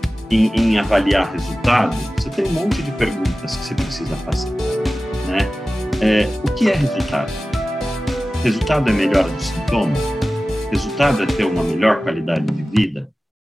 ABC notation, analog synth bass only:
X:1
M:4/4
L:1/8
Q:1/4=112
K:Em
V:1 name="Analog synth bass" clef=bass
A,,, A,,, A,,, A,,, A,,, A,,, A,, A,,, | E,,, E,,, E,,, E,,, E,,, E,,, E,,, E,,, | B,,, B,,, B,,, B,,, B,,, B,,, F,,, B,,, | E,,, E,,, E,,, E,,, E,,, E,,, E,,, E,, |
A,,, A,,, A,,, A,,, A,,, A,,, A,, A,,, | E,,, E,,, E,,, E,,, z4 |]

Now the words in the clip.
em, em, avaliar resultado, você tem um monte de perguntas que você precisa fazer. Né? É, o que é resultado? Resultado é melhora do sintoma? Resultado é ter uma melhor qualidade de vida?